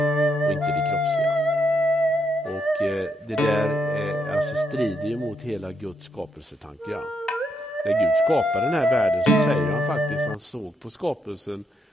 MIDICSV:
0, 0, Header, 1, 4, 480
1, 0, Start_track
1, 0, Tempo, 925926
1, 1751, Time_signature, 4, 2, 24, 8
1, 2234, Tempo, 961538
1, 2714, Tempo, 1011804
1, 4154, Tempo, 966184
1, 5166, End_track
2, 0, Start_track
2, 0, Title_t, "Shakuhachi"
2, 0, Program_c, 0, 77
2, 0, Note_on_c, 0, 74, 78
2, 309, Note_off_c, 0, 74, 0
2, 312, Note_on_c, 0, 77, 77
2, 576, Note_off_c, 0, 77, 0
2, 576, Note_on_c, 0, 76, 77
2, 794, Note_off_c, 0, 76, 0
2, 794, Note_on_c, 0, 76, 79
2, 1262, Note_off_c, 0, 76, 0
2, 1265, Note_on_c, 0, 74, 68
2, 1595, Note_off_c, 0, 74, 0
2, 1718, Note_on_c, 0, 76, 42
2, 1758, Note_on_c, 0, 73, 58
2, 1766, Note_off_c, 0, 76, 0
2, 1836, Note_off_c, 0, 73, 0
2, 1836, Note_on_c, 0, 74, 58
2, 2718, Note_off_c, 0, 74, 0
2, 3436, Note_on_c, 0, 70, 51
2, 3660, Note_off_c, 0, 70, 0
2, 3678, Note_on_c, 0, 74, 67
2, 3915, Note_on_c, 0, 76, 70
2, 3922, Note_off_c, 0, 74, 0
2, 4152, Note_on_c, 0, 77, 77
2, 4159, Note_off_c, 0, 76, 0
2, 4395, Note_off_c, 0, 77, 0
2, 4398, Note_on_c, 0, 76, 76
2, 4622, Note_off_c, 0, 76, 0
2, 4647, Note_on_c, 0, 74, 78
2, 5166, Note_off_c, 0, 74, 0
2, 5166, End_track
3, 0, Start_track
3, 0, Title_t, "Koto"
3, 0, Program_c, 1, 107
3, 0, Note_on_c, 1, 50, 44
3, 1266, Note_off_c, 1, 50, 0
3, 1751, Note_on_c, 1, 50, 40
3, 3192, Note_off_c, 1, 50, 0
3, 4629, Note_on_c, 1, 50, 46
3, 5166, Note_off_c, 1, 50, 0
3, 5166, End_track
4, 0, Start_track
4, 0, Title_t, "Taiko and cinematic ensemble drums"
4, 3670, Note_on_c, 9, 37, 52
4, 3717, Note_off_c, 9, 37, 0
4, 4637, Note_on_c, 9, 48, 52
4, 4687, Note_off_c, 9, 48, 0
4, 5166, End_track
0, 0, End_of_file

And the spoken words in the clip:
och inte det kroppsliga. Och eh, det där eh, alltså strider ju mot hela Guds skapelsetanke. Ja. När Gud skapade den här världen så säger han faktiskt, han såg på skapelsen